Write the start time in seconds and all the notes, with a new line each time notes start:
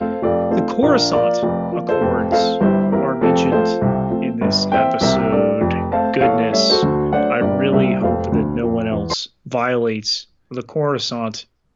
Already playing: A4 C5 F5
0.22 F1 F2 F4 A4 D5
0.50 A3 C4 D#4 F4 A4 C5
0.82 A#1 A#2 D4 F4 A#4
1.13 F3 A#3 F4 A#4 D5
1.43 F1 F2
1.72 F3 A#3
1.89 F4 A4 C5
2.01 F1 F2
2.31 F3 A3 C4 A4 C5 F5
2.60 G1 G2 E4 G4 C5
2.92 E3 A#3 C4 E4 G4 A#4
3.21 F1 F2 C4 F4 A4
3.51 F3 A3 C4 F4 A4 C5
3.81 C2 C3
4.10 F3 A3 C4
4.41 G1 G2
4.71 E3 A#3 C4 C5 E5 G5
5.01 C2 C3 A#4 C5 E5
5.32 G3 A#3 D4 G4 A#4 D5
5.61 F1 F2
5.91 A3 C4 C5 F5 A5
6.20 A1 A2 A4 C#5 F5
6.52 G3 A3 C#4 A4 C#5 E5
6.70 F#4 A4 C5
6.82 D2 D3
7.12 F#3 A3 D4 C5 D5 F#5
7.41 G1 G2 G3 A#3 D4 G4 A#4 D5
7.72 C2 C3 G3 A#3 C4 A#4 C5 E5
8.02 F1 F2 A4 C5 F5
8.32 D2 D3
8.63 F2 F3
8.92 E2 E3
9.10 C6